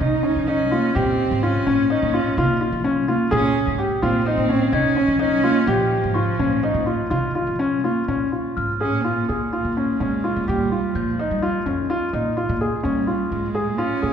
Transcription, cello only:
0.00 D#4
0.47 C#4
0.96 C4
1.43 C#4
1.91 C#4
2.38 A#3
3.32 C#4
4.03 C4
4.26 C4
4.74 C#4
5.21 C#4
5.68 F3
8.81 C#4
9.03 A#3
9.51 A#3
9.99 G#3
10.46 G3
10.93 F3
12.83 G3
13.31 G#3
13.78 C#4

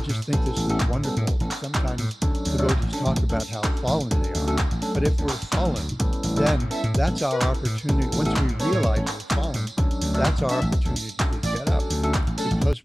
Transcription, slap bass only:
0.09 A2
0.33 A1
0.57 A1
0.93 A2
1.17 A2
1.41 A1
1.98 A2
2.22 D2
2.46 D2
2.83 A1
3.06 A1
3.30 D2
3.87 A1
4.11 D2
4.35 D2
4.72 A1
4.95 A1
5.19 D2
5.43 muted slap bass stroke
5.53 A1
5.66 A1
5.77 D2
6.00 A1
6.24 A1
6.60 A2
6.84 A2
6.95 muted slap bass stroke
7.07 A1
7.65 A2
7.89 A1
8.13 A1
8.50 A2
8.73 A2
8.97 A1
9.54 A2
9.78 D2
10.02 D2
10.38 A1
10.62 A1
10.72 muted slap bass stroke
10.85 D2
11.43 A1
11.67 D2
11.90 D2
12.27 A1
12.51 A1
12.62 D2

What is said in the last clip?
just think this is wonderful. Sometimes devotees talk about how fallen they are, but if we're fallen, then that's our opportunity. Once we realize we're fallen, that's our opportunity to get up because